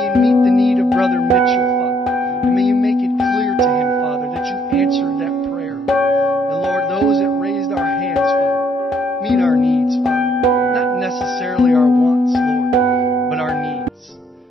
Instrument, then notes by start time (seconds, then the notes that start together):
handpan
Already playing: C#4 G5
0.15 B3
0.92 G5
1.30 B4 F#5
2.06 G5
2.43 B3
3.20 G5
3.59 B4 F#5
4.36 G5
4.72 C#4
5.88 C#5 G5
6.64 G5
7.01 C#4
7.77 G5
8.16 C#5 G5
8.92 G5
9.29 B3
10.06 G5
10.43 B4 F#5
11.21 G5
11.59 B3
12.35 G5
12.73 B4 F#5
13.49 G5